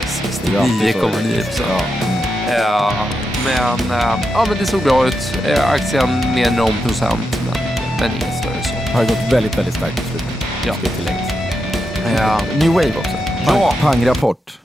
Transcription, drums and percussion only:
0.02 kick loud
0.02 crash medium
0.24 snare loud
0.24 crash medium
0.47 kick loud
0.47 crash medium
0.68 crash medium
0.92 crash medium
1.13 snare loud
1.13 crash medium
1.35 crash medium
1.57 kick loud
1.57 crash medium
1.79 kick loud
1.79 crash medium
2.01 snare loud
2.01 crash medium
2.24 kick loud
2.24 crash medium
2.47 snare medium
2.57 snare medium
2.79 high tom medium
2.90 mid tom loud
3.12 floor tom loud
3.23 floor tom loud
3.34 kick loud
3.34 crash loud
3.34 crash medium
3.57 kick medium
3.57 crash medium
3.79 kick loud
3.79 snare loud
3.79 crash medium
4.01 kick medium
4.01 crash medium
4.23 kick loud
4.23 crash medium
4.45 kick medium
4.45 crash medium
4.68 kick loud
4.68 snare loud
4.68 crash medium
4.90 kick medium
4.90 crash medium
5.12 kick loud
5.12 crash medium
5.34 kick medium
5.34 crash medium
5.56 kick loud
5.56 snare loud
5.56 crash loud
5.78 kick medium
5.78 crash medium
6.01 kick loud
6.01 crash medium
6.23 kick medium
6.23 crash medium
6.45 kick loud
6.45 snare loud
6.45 crash medium
6.67 kick medium
6.67 crash medium
6.89 kick loud
6.89 crash medium
7.11 kick medium
7.11 crash medium
7.32 kick loud
7.32 snare loud
7.32 crash medium
7.54 kick medium
7.54 crash medium
7.77 kick loud
7.77 crash medium
7.99 kick medium
7.99 crash medium
8.21 kick loud
8.21 snare loud
8.21 crash medium
8.43 kick medium
8.43 crash medium
8.64 kick loud
8.64 crash medium
8.86 kick medium
8.86 crash medium
9.08 kick loud
9.08 snare loud
9.08 crash loud
9.30 kick medium
9.30 crash medium
9.53 kick loud
9.53 crash medium
9.75 kick medium
9.75 crash medium
9.97 kick loud
9.97 snare loud
9.97 crash medium
10.19 kick loud
10.19 crash medium
10.41 kick loud
10.41 crash medium
10.63 kick loud
10.63 crash medium
10.85 kick loud
10.85 snare loud
10.85 crash medium
11.08 kick medium
11.08 crash medium
11.30 kick loud
11.30 crash medium
11.51 kick medium
11.51 crash medium
11.73 kick loud
11.73 snare loud
11.73 crash medium
11.96 kick medium
11.96 crash medium
12.18 kick loud
12.18 crash medium
12.39 kick medium
12.39 crash medium
12.60 kick loud
12.60 snare loud
12.60 crash medium
12.82 kick medium
12.82 crash medium
13.04 kick loud
13.04 crash medium
13.27 kick medium
13.27 crash medium
13.49 kick loud
13.49 snare loud
13.49 crash loud
13.71 kick medium
13.71 crash medium
13.93 kick loud
13.93 crash medium
14.15 kick medium
14.15 crash medium

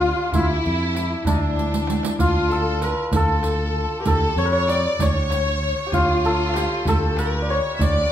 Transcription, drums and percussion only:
0.32 riq medium
0.32 tombak dum medium
0.63 riq soft
0.63 tombak ka soft
0.95 riq medium
0.95 tombak tek medium
1.25 riq medium
1.25 tombak dum medium
1.56 riq medium
1.56 tombak tek medium
1.72 riq medium
1.72 tombak ka medium
1.87 riq medium
1.87 tombak tek medium
2.03 riq medium
2.03 tombak ka medium
2.19 riq medium
2.19 tombak dum medium
2.51 riq soft
2.82 riq soft
2.82 tombak tek medium
3.13 riq medium
3.13 tombak dum loud
3.43 riq soft
3.43 tombak tek medium
4.05 riq medium
4.05 tombak dum loud
4.37 riq soft
4.37 tombak ka soft
4.69 riq soft
4.69 tombak tek medium
5.00 riq medium
5.00 tombak dum loud
5.30 riq soft
5.30 tombak tek medium
5.92 riq soft
5.92 tombak dum medium
6.24 riq soft
6.24 tombak ka soft
6.54 riq medium
6.54 tombak tek medium
6.86 riq medium
6.86 tombak dum loud
7.17 riq medium
7.17 tombak tek medium
7.80 riq medium
7.80 tombak dum medium

